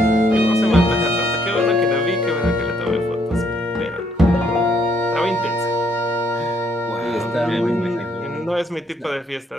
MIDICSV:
0, 0, Header, 1, 6, 480
1, 0, Start_track
1, 0, Key_signature, -5, "minor"
1, 0, Tempo, 835655
1, 424, Time_signature, 4, 2, 24, 8
1, 909, Tempo, 865801
1, 1869, Tempo, 894188
1, 5144, End_track
2, 0, Start_track
2, 0, Title_t, "Violin"
2, 0, Program_c, 0, 40
2, 0, Note_on_c, 0, 77, 85
2, 171, Note_off_c, 0, 77, 0
2, 187, Note_on_c, 0, 75, 72
2, 416, Note_off_c, 0, 75, 0
2, 420, Note_on_c, 0, 75, 84
2, 904, Note_on_c, 0, 73, 73
2, 913, Note_off_c, 0, 75, 0
2, 1866, Note_off_c, 0, 73, 0
2, 2348, Note_on_c, 0, 70, 72
2, 4584, Note_off_c, 0, 70, 0
2, 5144, End_track
3, 0, Start_track
3, 0, Title_t, "Recorder"
3, 0, Program_c, 1, 74
3, 0, Note_on_c, 1, 69, 62
3, 250, Note_off_c, 1, 69, 0
3, 416, Note_on_c, 1, 70, 55
3, 881, Note_off_c, 1, 70, 0
3, 896, Note_on_c, 1, 73, 74
3, 1236, Note_off_c, 1, 73, 0
3, 1261, Note_on_c, 1, 70, 68
3, 1615, Note_on_c, 1, 69, 61
3, 1623, Note_off_c, 1, 70, 0
3, 1858, Note_off_c, 1, 69, 0
3, 1861, Note_on_c, 1, 70, 61
3, 2227, Note_on_c, 1, 66, 50
3, 2236, Note_off_c, 1, 70, 0
3, 2343, Note_off_c, 1, 66, 0
3, 2346, Note_on_c, 1, 70, 65
3, 4582, Note_off_c, 1, 70, 0
3, 5144, End_track
4, 0, Start_track
4, 0, Title_t, "Lute"
4, 0, Program_c, 2, 24
4, 0, Note_on_c, 2, 45, 50
4, 0, Note_on_c, 2, 60, 45
4, 0, Note_on_c, 2, 65, 50
4, 0, Note_on_c, 2, 69, 45
4, 391, Note_off_c, 2, 60, 0
4, 395, Note_off_c, 2, 65, 0
4, 399, Note_off_c, 2, 69, 0
4, 402, Note_off_c, 2, 45, 0
4, 402, Note_on_c, 2, 61, 44
4, 410, Note_on_c, 2, 65, 45
4, 418, Note_on_c, 2, 70, 45
4, 423, Note_on_c, 2, 46, 50
4, 883, Note_off_c, 2, 61, 0
4, 886, Note_off_c, 2, 65, 0
4, 888, Note_on_c, 2, 61, 43
4, 891, Note_off_c, 2, 70, 0
4, 895, Note_on_c, 2, 65, 46
4, 902, Note_on_c, 2, 58, 44
4, 2127, Note_off_c, 2, 46, 0
4, 2316, Note_off_c, 2, 61, 0
4, 2319, Note_off_c, 2, 65, 0
4, 2322, Note_off_c, 2, 58, 0
4, 2346, Note_on_c, 2, 46, 48
4, 2384, Note_on_c, 2, 58, 52
4, 2421, Note_on_c, 2, 61, 52
4, 2458, Note_on_c, 2, 65, 53
4, 2496, Note_on_c, 2, 70, 53
4, 2532, Note_off_c, 2, 70, 0
4, 2534, Note_on_c, 2, 77, 53
4, 4582, Note_off_c, 2, 46, 0
4, 4620, Note_off_c, 2, 58, 0
4, 4657, Note_off_c, 2, 61, 0
4, 4694, Note_off_c, 2, 65, 0
4, 4770, Note_off_c, 2, 77, 0
4, 5144, End_track
5, 0, Start_track
5, 0, Title_t, "Trombone"
5, 0, Program_c, 3, 57
5, 0, Note_on_c, 3, 45, 62
5, 421, Note_off_c, 3, 45, 0
5, 424, Note_on_c, 3, 46, 57
5, 2128, Note_off_c, 3, 46, 0
5, 2346, Note_on_c, 3, 46, 64
5, 4582, Note_off_c, 3, 46, 0
5, 5144, End_track
6, 0, Start_track
6, 0, Title_t, "Frame drum"
6, 184, Note_on_c, 9, 64, 48
6, 241, Note_off_c, 9, 64, 0
6, 423, Note_on_c, 9, 64, 71
6, 480, Note_off_c, 9, 64, 0
6, 1381, Note_on_c, 9, 64, 43
6, 1437, Note_off_c, 9, 64, 0
6, 1622, Note_on_c, 9, 64, 51
6, 1677, Note_off_c, 9, 64, 0
6, 1866, Note_on_c, 9, 64, 45
6, 1920, Note_off_c, 9, 64, 0
6, 2105, Note_on_c, 9, 64, 48
6, 2158, Note_off_c, 9, 64, 0
6, 2342, Note_on_c, 9, 64, 74
6, 2395, Note_off_c, 9, 64, 0
6, 5144, End_track
0, 0, End_of_file